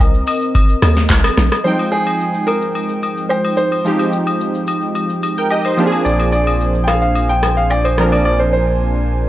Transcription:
0.00 0.24 C2 loud
0.00 1.61 C4 medium
0.00 1.61 A#4 medium
0.00 1.61 D#5 medium
0.00 kick loud
0.00 low woodblock medium
0.00 shaker medium
0.14 shaker medium
0.27 open hi-hat medium
0.27 high agogo medium
0.27 shaker loud
0.41 shaker medium
0.55 kick loud
0.55 high agogo medium
0.55 shaker medium
0.69 shaker medium
0.82 1.08 D#2 medium
0.82 cross-stick loud
0.82 open hi-hat medium
0.82 high agogo medium
0.82 shaker medium
0.97 snare medium
0.97 shaker medium
1.10 1.23 C2 medium
1.10 kick loud
1.10 snare medium
1.10 clap medium
1.10 shaker medium
1.24 cross-stick loud
1.24 high agogo medium
1.24 shaker medium
1.37 1.51 A#1 loud
1.37 cross-stick medium
1.37 snare medium
1.37 open hi-hat medium
1.37 shaker medium
1.52 cross-stick loud
1.52 high agogo medium
1.52 shaker medium
1.64 3.81 F3 medium
1.64 5.74 F3 medium
1.64 1.72 G3 soft
1.64 5.74 G#3 medium
1.64 3.82 C4 medium
1.64 5.74 D#4 medium
1.64 3.82 D#4 medium
1.64 1.93 C5 loud
1.64 5.74 G5 medium
1.64 3.82 G5 medium
1.64 shaker medium
1.72 3.84 G#3 medium
1.79 high agogo medium
1.79 shaker medium
1.92 2.49 G#4 loud
1.92 shaker medium
2.07 high agogo medium
2.07 shaker medium
2.21 shaker medium
2.34 shaker medium
2.47 3.32 A#4 medium
2.47 high agogo medium
2.47 shaker loud
2.62 shaker medium
2.75 high agogo medium
2.75 shaker medium
2.89 shaker soft
3.03 high agogo medium
3.03 shaker medium
3.17 shaker soft
3.29 3.55 C5 medium
3.29 low woodblock medium
3.29 shaker medium
3.44 high agogo medium
3.44 shaker soft
3.57 4.09 C5 loud
3.57 shaker medium
3.72 high agogo medium
3.72 shaker medium
3.85 5.74 F3 medium
3.85 5.74 G#3 medium
3.85 5.74 C4 medium
3.85 5.21 D#4 medium
3.85 5.21 G4 medium
3.85 shaker medium
3.99 high agogo medium
3.99 shaker medium
4.12 shaker medium
4.27 high agogo medium
4.27 shaker medium
4.41 shaker medium
4.55 shaker soft
4.67 high agogo medium
4.67 shaker medium
4.82 shaker medium
4.95 high agogo medium
4.95 shaker medium
5.09 shaker medium
5.23 high agogo medium
5.23 shaker medium
5.37 5.50 A#4 medium
5.37 5.50 G5 medium
5.37 shaker soft
5.50 5.65 G4 medium
5.50 5.64 D#5 medium
5.50 low woodblock medium
5.50 shaker medium
5.64 5.92 D#4 medium
5.64 5.91 C5 medium
5.64 high agogo medium
5.64 shaker medium
5.77 7.94 F3 medium
5.77 7.94 A#3 medium
5.77 7.94 C4 medium
5.77 9.28 D4 medium
5.77 7.95 D4 medium
5.77 5.86 G4 medium
5.77 9.28 C5 medium
5.77 9.28 G#5 medium
5.77 shaker medium
5.86 7.98 G#4 medium
5.92 high agogo medium
5.92 shaker medium
6.05 9.28 A#1 medium
6.05 6.31 D5 medium
6.05 shaker medium
6.20 high agogo medium
6.20 shaker medium
6.32 6.86 D5 medium
6.32 shaker medium
6.47 high agogo medium
6.47 shaker medium
6.61 shaker medium
6.75 shaker soft
6.84 7.00 F5 medium
6.84 6.88 G5 medium
6.84 cross-stick medium
6.84 shaker loud
6.88 high agogo medium
7.02 7.30 F5 medium
7.02 shaker medium
7.15 high agogo medium
7.15 shaker medium
7.29 7.58 G5 medium
7.29 shaker medium
7.43 cross-stick medium
7.43 high agogo medium
7.43 shaker medium
7.57 7.71 F5 loud
7.57 shaker soft
7.70 7.85 D5 medium
7.70 low woodblock medium
7.70 shaker medium
7.84 8.13 C5 medium
7.84 high agogo medium
7.84 shaker soft
7.98 9.28 F3 medium
7.98 9.28 A#3 medium
7.98 9.28 C4 medium
7.98 9.28 D4 medium
7.98 9.28 A#4 medium
7.98 cross-stick medium
7.98 shaker medium
8.12 8.24 D5 medium
8.12 high agogo medium
8.12 shaker medium
8.25 8.40 D5 loud
8.39 8.51 C5 medium
8.53 9.28 C5 medium

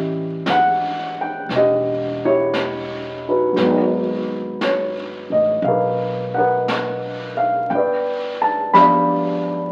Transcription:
0.00 0.42 A1 medium
0.00 3.56 E3 medium
0.00 3.57 G3 soft
0.00 3.58 C#4 soft
0.00 1.48 G4 medium
0.00 1.54 D#5 soft
0.46 1.45 G#1 medium
0.46 brush sweep soft
0.46 snare soft
0.46 hi-hat pedal soft
0.50 1.15 F#5 medium
1.21 1.53 G5 medium
1.49 3.53 E1 medium
1.49 brush sweep soft
1.49 snare soft
1.55 2.24 G4 soft
1.55 2.19 D#5 medium
2.25 3.55 E4 soft
2.25 3.56 G4 soft
2.25 3.22 C#5 medium
2.53 brush sweep soft
2.53 snare soft
2.53 hi-hat pedal soft
3.28 3.62 D#4 soft
3.28 5.30 F#4 soft
3.28 4.26 B4 medium
3.52 5.27 G#1 medium
3.52 7.69 F#3 medium
3.56 7.71 G#3 soft
3.56 7.72 B3 soft
3.56 brush sweep soft
3.56 snare soft
3.64 7.74 D#4 medium
4.61 5.34 C#5 medium
4.61 brush sweep soft
4.61 snare soft
4.61 hi-hat pedal soft
5.30 5.61 A1 soft
5.30 5.62 D#5 medium
5.62 7.66 B1 medium
5.62 6.31 F5 medium
5.62 brush sweep soft
5.68 6.37 A#4 soft
5.68 6.37 B4 soft
6.34 7.68 A#4 soft
6.34 7.34 F#5 medium
6.38 7.69 B4 soft
6.68 brush sweep soft
6.68 snare soft
6.68 hi-hat pedal soft
7.37 7.68 F5 medium
7.70 9.71 G1 medium
7.70 8.37 G5 medium
7.70 brush sweep soft
7.75 9.71 B4 medium
7.75 8.76 D5 medium
8.42 8.72 A5 medium
8.73 9.71 F3 soft
8.73 9.71 G3 soft
8.73 9.71 B3 soft
8.73 9.71 D4 soft
8.73 9.71 B5 medium
8.73 brush sweep soft
8.73 snare soft
8.73 hi-hat pedal soft
8.78 9.71 D5 medium
8.78 9.71 F5 medium

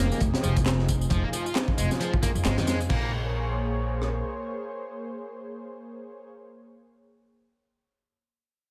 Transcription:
0.00 2.86 F3 medium
0.00 0.20 A#3 medium
0.00 2.86 D#4 medium
0.00 0.86 G4 medium
0.00 2.86 G#4 medium
0.11 snare soft
0.11 tambourine soft
0.20 0.31 F1 loud
0.20 kick medium
0.20 closed hi-hat medium
0.20 tambourine soft
0.34 snare loud
0.34 closed hi-hat medium
0.42 1.06 F1 loud
0.42 0.56 F3 medium
0.42 snare soft
0.42 tambourine medium
0.56 kick medium
0.56 closed hi-hat medium
0.56 tambourine soft
0.66 snare loud
0.66 clap loud
0.66 closed hi-hat medium
0.66 tambourine soft
0.79 snare soft
0.88 2.88 F4 medium
0.88 kick medium
0.88 closed hi-hat medium
0.88 tambourine medium
1.01 tambourine soft
1.10 1.20 F1 loud
1.10 1.23 F3 loud
1.10 kick loud
1.10 closed hi-hat medium
1.10 tambourine soft
1.23 1.28 A#3 medium
1.33 1.45 F3 medium
1.33 closed hi-hat medium
1.33 tambourine medium
1.46 1.54 F4 medium
1.46 tambourine soft
1.55 snare loud
1.55 clap loud
1.55 closed hi-hat medium
1.55 tambourine soft
1.68 kick loud
1.77 1.87 F1 medium
1.77 1.89 G#3 loud
1.77 closed hi-hat medium
1.77 tambourine medium
1.91 snare soft
1.91 tambourine soft
2.00 2.12 F3 loud
2.00 closed hi-hat medium
2.00 tambourine soft
2.14 kick loud
2.22 2.29 A#3 loud
2.22 kick medium
2.22 closed hi-hat medium
2.22 tambourine medium
2.35 2.42 F2 loud
2.35 tambourine soft
2.45 2.54 G#1 loud
2.45 2.56 G#3 medium
2.45 snare loud
2.45 clap loud
2.45 closed hi-hat medium
2.45 tambourine soft
2.57 2.86 F2 medium
2.57 2.66 D#3 medium
2.57 snare loud
2.57 closed hi-hat medium
2.67 2.78 G#3 loud
2.67 snare loud
2.67 closed hi-hat medium
2.67 tambourine medium
2.80 tambourine soft
2.89 4.20 A#1 loud
2.89 3.10 A#3 medium
2.89 6.29 A#3 medium
2.89 6.29 G#4 medium
2.89 6.29 C5 medium
2.89 6.29 C#5 medium
2.89 kick loud
2.89 crash medium
4.02 cross-stick medium

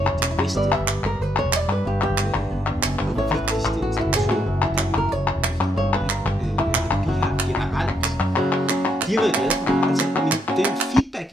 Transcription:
0.00 0.10 F#1 medium
0.00 0.55 F#2 medium
0.00 0.56 C#5 loud
0.06 clap soft
0.13 0.34 E1 medium
0.22 0.31 C#4 soft
0.22 clap medium
0.31 0.55 E4 soft
0.38 0.52 F#2 medium
0.38 clap soft
0.55 0.76 G1 medium
0.55 1.83 G3 medium
0.55 2.51 B3 soft
0.55 1.06 G4 soft
0.55 0.72 D5 loud
0.72 0.89 E5 loud
0.79 1.00 G1 medium
0.88 1.37 D5 loud
0.88 clap medium
1.03 1.17 G1 medium
1.03 1.22 A#4 medium
1.19 1.41 G1 medium
1.19 1.70 B4 loud
1.36 1.56 C#5 loud
1.36 clap soft
1.44 1.65 E1 medium
1.53 1.87 D5 loud
1.53 clap medium
1.68 1.82 G2 medium
1.68 2.20 B4 medium
1.68 clap soft
1.85 2.06 G1 medium
1.85 2.82 G2 medium
1.85 2.02 G4 loud
2.01 3.17 G4 loud
2.01 clap soft
2.10 2.31 G1 medium
2.18 clap medium
2.34 2.48 G1 medium
2.34 2.66 D4 soft
2.34 clap soft
2.51 2.72 G1 medium
2.51 3.14 B3 soft
2.66 3.14 D4 soft
2.66 clap soft
2.75 2.82 E1 medium
2.83 2.98 F#1 medium
2.83 2.98 F#2 medium
2.83 clap medium
2.99 3.14 G1 medium
2.99 3.15 G2 medium
2.99 clap soft
3.15 3.37 A1 medium
3.15 4.13 A2 medium
3.15 5.76 E3 soft
3.15 4.45 C#4 soft
3.15 3.67 E4 soft
3.15 3.33 C#5 medium
3.32 3.50 B4 medium
3.32 clap soft
3.41 3.61 A1 medium
3.48 3.82 A4 medium
3.48 clap medium
3.65 3.79 A1 medium
3.65 3.98 G#4 medium
3.65 clap soft
3.81 4.02 A1 medium
3.81 4.31 F#4 medium
3.97 4.15 E4 medium
3.97 clap soft
4.05 4.26 F#1 medium
4.13 4.29 A2 medium
4.13 4.47 G#4 medium
4.13 clap medium
4.29 4.46 G#2 medium
4.29 4.44 A2 medium
4.29 4.80 F#4 medium
4.29 clap soft
4.46 4.67 F#1 medium
4.46 5.76 F#2 medium
4.62 5.12 E4 medium
4.62 clap soft
4.70 4.91 F#1 medium
4.78 4.96 F#4 medium
4.78 clap medium
4.94 5.09 F#1 medium
4.94 5.12 A#4 medium
4.94 clap soft
5.12 5.32 F#1 medium
5.12 5.76 C#5 loud
5.27 clap soft
5.36 5.57 E1 medium
5.44 clap medium
5.60 5.74 F#2 medium
5.60 5.75 C#4 soft
5.60 clap soft
5.76 5.97 G1 medium
5.76 6.74 G2 medium
5.76 5.93 C#5 loud
5.93 6.10 B4 medium
5.93 clap soft
6.00 6.21 G1 medium
6.09 6.27 A#4 medium
6.09 clap medium
6.25 6.39 G1 loud
6.25 6.43 G4 medium
6.41 6.62 G1 medium
6.41 6.91 F#4 loud
6.59 6.75 E4 medium
6.59 clap soft
6.65 6.86 E1 medium
6.74 6.90 A#2 medium
6.74 6.91 E4 medium
6.74 clap medium
6.90 7.04 G1 medium
6.90 7.06 G2 medium
6.90 7.07 D4 medium
6.90 clap soft
7.06 7.27 F#1 medium
7.06 9.67 F#2 medium
7.06 8.35 F#3 soft
7.06 7.71 A#3 soft
7.06 7.22 C#4 soft
7.06 8.04 F#4 medium
7.23 7.55 C#4 soft
7.23 clap soft
7.30 7.51 F#1 medium
7.39 clap medium
7.55 7.69 F#1 medium
7.55 7.88 C#4 soft
7.55 clap soft
7.71 7.92 F#1 medium
7.71 8.35 A#3 soft
7.88 8.36 C#4 soft
7.88 clap soft
7.95 8.16 E1 medium
8.04 8.35 A#4 soft
8.04 clap medium
8.20 8.34 F#2 medium
8.20 clap soft
8.36 8.68 C#3 medium
8.36 8.68 F#3 medium
8.36 8.68 A#3 medium
8.36 8.69 C#4 medium
8.36 8.69 F#4 medium
8.36 clap soft
8.52 clap medium
8.69 8.85 F#3 medium
8.69 8.85 A#3 medium
8.69 8.85 C#4 medium
8.69 8.84 F#4 medium
8.69 clap medium
8.86 9.01 A#3 soft
8.86 9.01 C#4 soft
8.86 9.01 F#4 medium
9.01 muted nylon-string guitar stroke medium
9.01 clap medium
9.18 9.35 A#3 soft
9.18 9.34 C#4 soft
9.18 9.34 F#4 medium
9.18 clap soft
9.34 9.66 A#3 soft
9.34 9.67 C#4 medium
9.34 9.67 F#4 medium
9.34 clap medium
9.51 clap medium
9.67 9.99 C#3 medium
9.67 9.99 F#3 medium
9.67 9.99 A#3 medium
9.67 9.99 C#4 medium
9.67 10.00 F#4 medium
9.67 clap soft
9.99 10.15 F#3 medium
9.99 10.15 A#3 medium
9.99 10.15 C#4 medium
9.99 10.14 F#4 medium
9.99 clap medium
10.16 10.31 A#3 soft
10.16 10.31 C#4 medium
10.16 10.31 F#4 medium
10.16 clap soft
10.31 muted nylon-string guitar stroke medium
10.31 clap medium
10.48 10.65 A#3 soft
10.48 10.64 C#4 medium
10.48 10.64 F#4 medium
10.48 clap soft
10.65 10.97 A#3 soft
10.65 10.97 C#4 medium
10.65 10.97 F#4 medium
10.65 clap medium
10.81 clap medium
10.97 11.01 B1 loud
10.97 muted nylon-string guitar stroke medium
10.97 clap soft

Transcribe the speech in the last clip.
med de bedste øh, og vigtigste instruktører i Danmark efterhånden. Ikke? Øh, og de har generelt de har været glade for mig. Altså, min, den feedback,